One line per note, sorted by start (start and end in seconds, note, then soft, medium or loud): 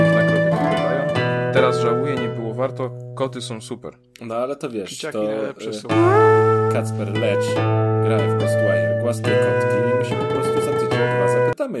0.00 0.37 A2 soft
0.00 1.95 E3 soft
0.00 0.66 A4 medium
0.00 0.33 B4 soft
0.00 0.51 D5 medium
0.00 0.57 E5 medium
0.05 0.12 D5 soft
0.12 0.20 D5 soft
0.20 0.28 D5 soft
0.28 0.35 D5 soft
0.36 0.77 D5 soft
0.51 0.70 F3 soft
0.51 3.41 A3 soft
0.56 3.25 B3 soft
0.60 3.03 D4 soft
0.60 2.90 E4 soft
0.67 2.85 F4 soft
0.71 1.56 A4 soft
0.71 1.15 B4 soft
0.71 1.13 D5 medium
0.77 1.08 D5 medium
1.09 2.69 D5 soft
1.15 3.52 B2 soft
1.15 2.16 B4 medium
1.15 1.53 B4 medium
1.55 2.31 A4 medium
1.55 3.47 A4 medium
2.17 3.94 B4 soft
5.89 7.55 A2 soft
5.89 6.18 F4 medium
5.89 7.55 A4 medium
6.18 6.71 A4 medium
7.15 7.47 B4 medium
7.15 7.50 B4 medium
7.48 8.18 B4 soft
7.48 7.62 B4 soft
7.56 10.10 A2 soft
7.56 9.46 A4 soft
7.61 8.44 A4 medium
8.19 9.27 B4 soft
8.40 10.00 D5 soft
8.40 9.06 D5 medium
9.24 10.90 B2 soft
9.24 10.91 B4 medium
9.30 10.08 B4 medium
10.11 10.20 A4 soft
10.11 10.92 A4 medium
10.21 10.30 A4 soft
10.30 10.35 A4 soft
10.35 10.44 A4 soft
10.45 10.48 A4 soft
10.45 10.56 A4 soft
10.57 10.62 A4 soft
10.62 10.72 A4 soft
10.72 10.76 A4 soft
10.72 10.91 A4 soft
10.91 11.53 B2 soft
10.91 11.09 A4 medium
10.95 11.53 B4 medium
11.09 11.53 B4 medium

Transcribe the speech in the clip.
ich nagrody, które dają. Teraz żałuję, nie było warto. Koty są super. No ale to wiesz, Kiciaki to y. Kacper leć, graj w Ghostwire, głaskaj kotki i my się po prostu za tydzień, dwa zapytamy,